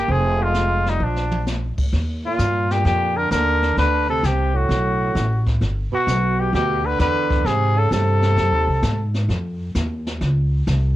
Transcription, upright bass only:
0.08 0.97 F1 medium
1.00 1.74 A#1 medium
1.78 muted upright bass stroke soft
1.93 2.37 D#2 medium
2.39 2.83 G2 medium
2.85 3.30 F2 medium
3.31 3.76 D#2 medium
3.77 4.22 D2 medium
4.23 4.68 C2 medium
4.69 5.14 B1 medium
5.15 5.60 A1 medium
5.61 5.90 G1 medium
5.92 muted upright bass stroke soft
6.07 6.52 B1 medium
6.53 6.98 D2 medium
6.99 7.44 E2 loud
7.45 7.90 G#2 medium
7.91 8.36 G2 medium
8.37 8.52 F#2 medium
8.52 8.67 D#2 medium
8.67 8.82 C2 medium
8.83 9.28 G#2 loud
9.29 9.74 F2 medium
9.75 10.20 D#2 medium
10.21 10.66 C#2 medium
10.67 10.96 C2 loud

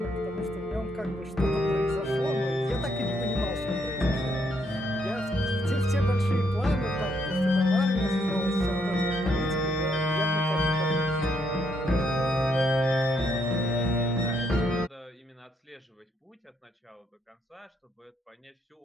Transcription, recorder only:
0.00 1.06 A4 medium
1.38 2.00 G4 medium
2.04 2.71 G4 medium
2.70 4.01 D5 medium
4.01 4.66 D#5 medium
4.66 5.31 D#5 medium
5.34 5.98 A#4 medium
5.99 6.63 A#4 medium
6.64 7.28 C5 medium
7.30 7.71 C5 medium
7.94 9.21 A#4 medium
9.25 9.90 A#4 medium
9.92 10.56 A#4 medium
10.57 11.21 A#4 loud
11.22 11.86 A#4 medium
11.89 12.53 C5 loud
12.54 13.20 C5 medium
13.19 14.22 D5 medium
14.51 14.88 A4 loud

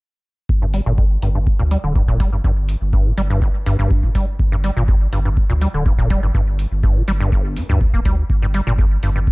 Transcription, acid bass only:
0.62 0.66 G2 medium
0.74 0.81 G3 medium
0.86 0.93 A#2 loud
0.98 1.05 F2 medium
1.22 1.29 G2 medium
1.35 1.39 G2 medium
1.59 1.63 A#2 loud
1.71 1.78 G3 medium
1.84 1.94 D3 medium
1.96 2.03 G2 medium
2.08 2.18 A#2 medium
2.20 2.30 G3 medium
2.33 2.37 G2 medium
2.44 2.51 G2 loud
2.93 3.07 G2 medium
3.06 3.12 A#2 loud
3.18 3.22 G3 loud
3.30 3.40 G2 loud
3.42 3.49 G1 loud
3.66 3.77 G2 loud
3.79 4.05 G2 loud
4.03 4.10 A#2 loud
4.15 4.26 G3 medium
4.52 4.56 G2 loud
4.64 4.71 G3 medium
4.77 4.83 A#2 loud
4.88 4.95 F2 medium
5.13 5.20 G2 medium
5.25 5.29 G2 medium
5.50 5.54 A#2 loud
5.62 5.68 G3 medium
5.74 5.84 D3 medium
5.86 5.93 G2 medium
5.99 6.08 A#2 loud
6.10 6.21 G3 medium
6.23 6.27 G2 medium
6.35 6.42 G2 loud
6.83 6.98 G2 medium
6.96 7.03 A#2 loud
7.08 7.12 G3 loud
7.20 7.30 G2 loud
7.32 7.58 G1 loud
7.57 7.64 G2 loud
7.69 7.79 G2 loud
7.94 8.00 A#3 medium
8.05 8.16 G3 medium
8.42 8.46 G2 loud
8.54 8.61 G3 medium
8.67 8.73 A#2 loud
8.79 8.86 F2 medium
9.03 9.10 G2 medium
9.16 9.19 G2 medium

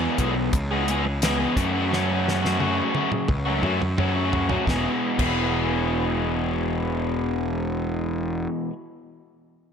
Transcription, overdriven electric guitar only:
0.00 0.53 E2 medium
0.00 0.52 B2 medium
0.00 0.17 E3 medium
0.00 0.17 G#3 medium
0.00 0.18 B3 medium
0.00 0.18 G#4 loud
0.18 0.35 E3 medium
0.18 0.36 G#3 medium
0.18 0.35 B3 medium
0.18 0.35 G#4 medium
0.36 muted overdriven electric guitar stroke medium
0.71 0.88 E3 medium
0.71 0.88 G#3 medium
0.71 0.89 B3 medium
0.71 0.90 G#4 medium
0.89 1.06 E3 medium
0.89 1.05 G#3 medium
0.89 1.05 B3 medium
0.89 1.05 G#4 medium
1.06 muted overdriven electric guitar stroke soft
1.23 1.55 E2 medium
1.23 1.55 B2 medium
1.23 1.41 E3 medium
1.23 1.40 G#3 medium
1.23 1.39 B3 medium
1.23 1.38 G#4 medium
1.40 1.55 E3 medium
1.40 1.55 G#3 medium
1.40 1.54 B3 medium
1.40 1.54 G#4 medium
1.56 1.89 F#2 medium
1.56 1.90 C#3 medium
1.56 1.75 F#3 medium
1.56 1.74 A3 medium
1.56 1.73 C#4 medium
1.56 1.72 F#4 medium
1.73 1.91 F#3 medium
1.73 1.91 A3 medium
1.73 1.91 C#4 medium
1.73 1.92 F#4 medium
1.90 2.57 F#2 medium
1.90 2.58 C#3 medium
1.90 2.44 F#3 medium
1.90 2.43 A3 medium
1.90 2.41 C#4 medium
1.90 2.41 F#4 medium
2.42 2.59 F#3 medium
2.42 2.59 A3 medium
2.42 2.59 C#4 medium
2.42 2.60 F#4 medium
2.58 3.28 F#2 medium
2.58 3.29 C#3 medium
2.58 2.92 F#3 medium
2.58 2.94 A3 medium
2.58 2.94 C#4 medium
2.58 2.95 F#4 medium
2.94 3.12 F#3 medium
2.94 3.11 A3 medium
2.94 3.11 C#4 medium
2.94 3.11 F#4 medium
3.12 muted overdriven electric guitar stroke soft
3.45 3.62 F#3 medium
3.45 3.64 A3 medium
3.45 3.64 C#4 medium
3.45 3.65 F#4 medium
3.63 3.81 F#3 medium
3.63 3.81 A3 medium
3.63 3.81 C#4 medium
3.63 3.80 F#4 medium
3.81 muted overdriven electric guitar stroke soft
3.98 4.50 F#2 medium
3.98 4.50 C#3 medium
3.98 4.16 F#3 medium
3.98 4.15 A3 medium
3.98 4.14 C#4 medium
3.98 4.13 F#4 medium
4.15 4.50 F#3 medium
4.15 4.50 A3 soft
4.15 4.49 C#4 medium
4.15 4.48 F#4 medium
4.49 4.66 F#3 soft
4.49 4.66 A3 soft
4.49 4.65 C#4 medium
4.49 4.65 F#4 medium
4.67 5.18 E2 medium
4.67 5.19 B2 medium
4.67 5.20 E3 medium
4.67 5.21 G#3 medium
4.67 5.22 B3 medium
4.71 5.22 G#4 medium
5.18 8.68 E2 medium
5.18 8.70 B2 medium
5.18 8.70 E3 medium
5.18 8.72 G#3 medium
5.18 8.72 B3 medium
5.23 8.73 G#4 medium

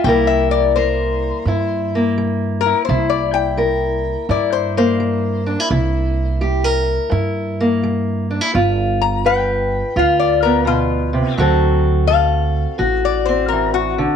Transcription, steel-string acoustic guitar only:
0.05 0.71 C3 medium
0.05 0.76 G3 medium
0.05 1.95 A#3 medium
0.05 1.47 E4 medium
0.05 0.76 A#4 medium
0.76 1.42 G3 medium
0.76 2.92 A#4 medium
1.47 2.13 G2 medium
1.47 2.65 E4 medium
1.95 4.76 A#3 medium
2.18 2.83 G3 medium
2.66 2.89 E4 medium
2.89 3.55 C3 medium
2.89 4.29 E4 medium
3.57 4.24 G3 medium
3.57 5.68 A#4 medium
4.29 4.96 G2 medium
4.29 5.46 E4 medium
4.77 7.59 A#3 medium
5.00 5.66 G3 medium
5.46 5.60 D4 medium
5.60 5.70 E4 soft
5.71 6.37 C3 medium
5.71 7.10 E4 medium
6.41 7.08 G3 medium
6.41 6.64 G4 medium
6.64 8.54 A#4 soft
7.10 7.78 G2 medium
7.10 8.30 E4 medium
7.60 8.54 A#3 medium
7.83 8.50 G3 medium
8.30 8.41 D4 medium
8.41 8.53 E4 soft
8.54 9.20 G2 medium
8.54 9.95 F4 medium
9.25 9.91 G3 medium
9.25 11.36 B4 medium
9.96 10.63 D3 medium
9.96 11.35 F4 medium
10.45 11.36 B3 medium
10.65 11.14 B2 medium
11.13 11.37 C3 medium
11.37 12.04 D3 medium
11.37 12.07 F#3 medium
11.37 13.28 C4 medium
11.37 12.77 F#4 medium
11.37 12.08 A4 medium
12.08 12.75 F#3 medium
12.08 14.16 A4 medium
12.78 13.45 A2 medium
12.78 14.16 F#4 medium
13.29 14.16 C4 medium
13.52 13.98 E3 medium
13.98 14.16 D3 medium

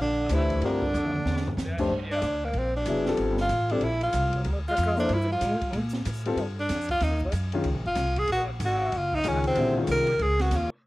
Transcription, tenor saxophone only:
0.01 0.35 D4 medium
0.34 0.64 E4 medium
0.66 1.56 D4 medium
2.12 2.46 D4 medium
2.45 2.60 A#3 medium
2.59 2.76 C4 medium
2.77 3.16 D4 medium
3.41 3.73 F4 loud
3.72 3.85 D4 medium
3.84 4.03 E4 medium
4.03 4.43 F4 medium
4.68 4.97 F4 medium
5.00 5.15 D4 medium
5.13 5.31 E4 medium
5.32 5.72 F4 medium
6.60 6.88 D4 medium
6.91 7.05 F4 loud
7.03 7.22 D#4 medium
7.87 8.20 F4 medium
8.19 8.30 G#4 loud
8.32 8.43 F#4 medium
8.65 8.99 F#4 medium
8.97 9.17 F4 medium
9.15 9.30 D#4 loud
9.28 9.47 C#4 medium
9.47 9.76 C4 loud
9.91 10.24 A#4 loud
10.22 10.43 G#4 loud
10.41 10.58 F#4 loud
10.56 10.70 F4 medium

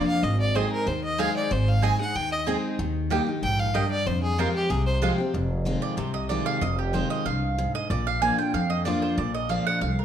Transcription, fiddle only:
0.07 0.24 F5 loud
0.23 0.40 D#5 medium
0.40 0.57 D5 loud
0.56 0.71 C5 medium
0.72 0.89 A#4 loud
0.87 1.03 C5 medium
1.04 1.20 D#5 medium
1.19 1.35 F5 loud
1.37 1.54 D5 medium
1.52 1.70 C5 medium
1.68 1.85 F5 medium
1.84 2.00 G#5 loud
2.01 2.17 F#5 loud
2.16 2.32 G5 loud
2.32 2.41 D#5 loud
3.43 3.61 G5 loud
3.59 3.76 F5 medium
3.75 3.90 D#5 medium
3.91 4.08 D5 loud
4.06 4.22 C5 medium
4.23 4.41 G#4 medium
4.39 4.55 A#4 medium
4.55 4.71 G4 medium
4.70 4.85 G#4 medium
4.86 4.95 C5 medium

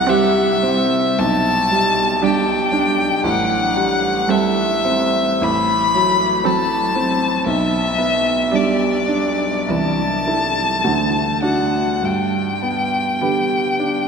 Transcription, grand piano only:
0.00 1.16 C2 medium
0.00 0.41 G3 soft
0.09 0.98 G4 medium
0.63 1.20 C4 soft
1.19 3.21 B1 medium
1.71 2.54 G3 soft
2.22 3.05 G4 soft
2.72 3.25 D4 soft
3.24 5.37 A1 medium
3.76 4.63 G3 soft
4.29 5.19 A4 soft
4.84 5.41 C4 soft
5.41 7.43 A1 medium
5.94 6.76 F#3 soft
6.44 7.26 A4 soft
6.95 7.47 C4 soft
7.46 9.65 B1 medium
7.98 8.86 B3 soft
8.52 9.45 G4 soft
9.08 9.68 D4 soft
9.68 10.81 C2 soft
10.27 10.81 E4 soft
10.27 10.81 A4 soft
10.84 12.00 D2 soft
11.42 11.98 D4 soft
11.42 11.99 F#4 soft
12.02 14.08 G2 soft
12.62 13.57 B3 soft
13.21 14.08 G4 soft
13.79 14.08 D4 soft

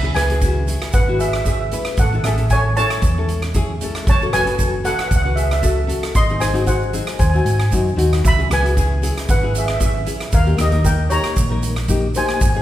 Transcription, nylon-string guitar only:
0.03 0.10 C#4 medium
0.03 0.10 E4 medium
0.03 0.11 G#4 medium
0.15 0.23 C#4 medium
0.15 0.24 E4 medium
0.15 0.24 G#4 medium
0.30 0.37 C#4 medium
0.30 0.37 E4 medium
0.30 0.38 G#4 medium
0.42 0.58 C#4 medium
0.42 0.58 E4 medium
0.42 0.59 F#4 medium
0.67 0.91 C#4 medium
0.67 0.92 E4 medium
0.67 0.92 G#4 medium
1.08 1.31 C#4 medium
1.08 1.31 E4 medium
1.08 1.32 F#4 medium
1.45 1.62 C#4 medium
1.45 1.62 E4 medium
1.45 1.63 G#4 medium
1.72 1.96 C#4 medium
1.72 1.96 E4 medium
1.72 1.96 B4 medium
2.13 2.19 C#4 medium
2.13 2.20 E4 medium
2.13 2.21 A4 medium
2.25 2.33 C#4 medium
2.25 2.33 E4 medium
2.25 2.34 A4 medium
2.38 2.45 C#4 medium
2.38 2.45 E4 medium
2.38 2.46 A4 medium
2.51 2.67 C#4 medium
2.51 2.67 E4 medium
2.51 2.68 A4 medium
2.77 3.00 C#4 medium
2.77 3.00 E4 medium
2.77 3.01 A4 medium
3.17 3.40 C#4 medium
3.17 3.40 E4 medium
3.17 3.41 A4 medium
3.55 3.71 C#4 medium
3.55 3.71 E4 medium
3.55 3.72 G#4 loud
3.82 4.05 C#4 medium
3.82 4.05 E4 medium
3.82 4.06 A4 loud
4.21 4.28 C#4 medium
4.21 4.29 F#4 medium
4.21 4.29 A4 medium
4.32 4.41 C#4 medium
4.32 4.42 F#4 medium
4.32 4.42 A4 medium
4.45 4.53 C#4 medium
4.45 4.54 F#4 medium
4.45 4.54 B4 medium
4.58 4.75 C#4 medium
4.58 4.76 F#4 medium
4.58 4.76 A4 medium
4.84 5.08 C#4 medium
4.84 5.08 F#4 medium
4.84 5.09 B4 medium
5.24 5.48 C#4 medium
5.24 5.48 F#4 medium
5.24 5.49 B4 medium
5.62 5.79 C#4 medium
5.62 5.79 F#4 medium
5.62 5.80 A4 medium
5.87 6.12 C#4 medium
5.87 6.12 F#4 medium
5.87 6.13 A4 medium
6.29 6.37 C4 medium
6.29 6.37 D#4 medium
6.29 6.37 G#4 medium
6.40 6.49 C4 medium
6.40 6.49 D#4 medium
6.40 6.50 G#4 medium
6.53 6.62 C4 medium
6.53 6.62 D#4 medium
6.53 6.62 F#4 medium
6.65 6.83 C4 medium
6.65 6.83 D#4 medium
6.65 6.84 F#4 medium
6.93 7.17 C4 medium
6.93 7.17 D#4 medium
6.93 7.18 G#4 medium
7.33 7.57 C4 medium
7.33 7.58 D#4 medium
7.33 7.58 F#4 medium
7.72 7.89 C4 medium
7.72 7.89 D#4 medium
7.72 7.89 F#4 medium
7.96 8.21 C4 medium
7.96 8.21 D#4 medium
7.96 8.22 F#4 medium
8.37 8.45 C#4 medium
8.37 8.45 E4 medium
8.37 8.46 G#4 medium
8.50 8.58 C#4 medium
8.50 8.59 E4 medium
8.50 8.59 G#4 medium
8.63 8.71 C#4 medium
8.63 8.71 E4 medium
8.63 8.72 F#4 medium
8.76 8.93 C#4 medium
8.76 8.93 E4 medium
8.76 8.94 G#4 medium
9.02 9.26 C#4 medium
9.02 9.26 E4 medium
9.02 9.27 G#4 medium
9.41 9.65 C#4 medium
9.41 9.66 E4 medium
9.41 9.67 G#4 medium
9.80 9.97 C#4 medium
9.80 9.97 E4 medium
9.80 9.98 G#4 medium
10.06 10.30 C#4 medium
10.06 10.31 E4 medium
10.06 10.31 G#4 medium
10.44 10.53 A#3 medium
10.44 10.54 D#4 medium
10.44 10.54 G4 medium
10.57 10.66 A#3 medium
10.57 10.67 D#4 medium
10.57 10.67 G4 medium
10.70 10.79 A#3 medium
10.70 10.79 D#4 medium
10.70 10.80 A#4 medium
10.84 11.01 A#3 medium
10.84 11.02 D#4 medium
10.84 11.02 A#4 medium
11.09 11.34 A#3 medium
11.09 11.34 D#4 medium
11.09 11.35 G4 medium
11.49 11.74 A#3 medium
11.49 11.74 D#4 medium
11.49 11.75 A#4 medium
11.89 12.05 A#3 medium
11.89 12.06 D#4 medium
11.89 12.06 G4 loud
12.15 12.39 A#3 medium
12.15 12.39 D#4 medium
12.15 12.40 G4 medium
12.54 12.62 C#4 medium
12.54 12.62 D#4 medium
12.54 12.62 G#4 medium

